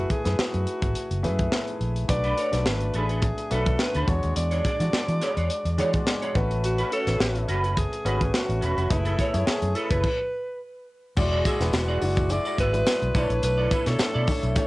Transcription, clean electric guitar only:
2.09 muted clean electric guitar stroke
2.24 D4 A4 B4
2.37 D4 A4 C#5
2.53 muted clean electric guitar stroke
2.66 muted clean electric guitar stroke
2.81 muted clean electric guitar stroke
2.94 D4 A4 B4
3.09 D4 A4 B4
3.23 muted clean electric guitar stroke
3.38 muted clean electric guitar stroke
3.51 D4 A4 B4
3.67 muted clean electric guitar stroke
3.80 muted clean electric guitar stroke
3.95 D4 A4 B4
4.08 muted clean electric guitar stroke
4.23 muted clean electric guitar stroke
4.36 muted clean electric guitar stroke
4.51 D4 G#4 C#5
4.65 D4 G#4 D5
4.80 muted clean electric guitar stroke
4.93 muted clean electric guitar stroke
5.08 muted clean electric guitar stroke
5.21 D4 G#4 C#5
5.37 D4 G#4 C#5
5.50 muted clean electric guitar stroke
5.65 muted clean electric guitar stroke
5.78 D4 G#4 C#5
5.93 muted clean electric guitar stroke
6.22 D4 G#4 C#5
6.35 muted clean electric guitar stroke
6.51 muted clean electric guitar stroke
6.63 muted clean electric guitar stroke
6.78 C#4 F#4 B4
6.91 C#4 F#4 C#5
7.07 muted clean electric guitar stroke
7.20 muted clean electric guitar stroke
7.35 muted clean electric guitar stroke
7.48 C#4 F#4 B4
7.63 C#4 F#4 B4
7.77 muted clean electric guitar stroke
7.92 muted clean electric guitar stroke
8.05 C#4 F#4 B4
8.20 muted clean electric guitar stroke
8.34 muted clean electric guitar stroke
8.49 muted clean electric guitar stroke
8.61 C#4 F#4 B4
8.77 C#4 F#4 B4
9.05 E4 A4 B4
9.18 E4 A4 C#5
9.34 muted clean electric guitar stroke
9.47 muted clean electric guitar stroke
9.62 muted clean electric guitar stroke
9.75 E4 A4 B4
9.90 E4 A4 B4
11.17 muted clean electric guitar stroke
11.31 F#4 G#4 D5
11.45 F#4 G#4 E5
11.60 muted clean electric guitar stroke
11.88 F#4 G#4 D5
12.02 muted clean electric guitar stroke
12.17 muted clean electric guitar stroke
12.30 muted clean electric guitar stroke
12.45 F#4 G#4 D5
12.58 F#4 G#4 E5
12.73 muted clean electric guitar stroke
12.87 muted clean electric guitar stroke
13.02 muted clean electric guitar stroke
13.15 E4 A4 D5
13.30 muted clean electric guitar stroke
13.43 muted clean electric guitar stroke
13.58 E4 A4 D5
13.71 E4 A4 E5
13.86 muted clean electric guitar stroke
13.99 muted clean electric guitar stroke
14.14 E4 A4 D5
14.28 muted clean electric guitar stroke
14.43 muted clean electric guitar stroke
14.56 muted clean electric guitar stroke

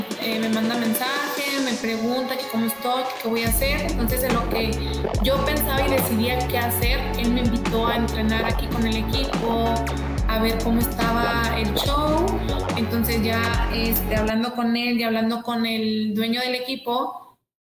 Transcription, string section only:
Already playing: F#3
0.11 B3 D4 B4 D5
1.79 F3 G#3 C#4 G#4 C#5
3.47 C#3 F#3 A3 F#4 A4
10.18 G#4

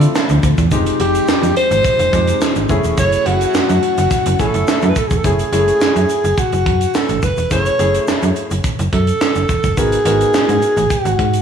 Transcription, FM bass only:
0.30 D2
0.43 D2
0.58 E2
0.72 F1
1.00 F1
1.28 F2
1.43 F2
1.71 G#1
1.99 F1
2.13 F2
2.56 G#1
2.69 F#1
2.84 E1
2.98 F#1
3.26 F#1
3.55 F#2
3.70 F#2
3.98 F#1
4.26 F#1
4.39 A1
4.54 F#1
4.83 F#2
5.11 E1
5.24 F#1
5.52 F#1
5.81 F#2
5.96 F#2
6.24 F#1
6.53 F#1
6.66 F#2
7.09 A1
7.23 F#1
7.38 E1
7.51 F#1
7.79 F#1
8.08 F#2
8.23 F#2
8.51 F#1
8.79 F#1
8.93 F#2
9.36 F#1
9.49 E1
9.64 F#1
9.77 G#1
10.05 G#1
10.34 G#2
10.49 G#2
10.77 A1
11.05 G#1
11.19 G#2

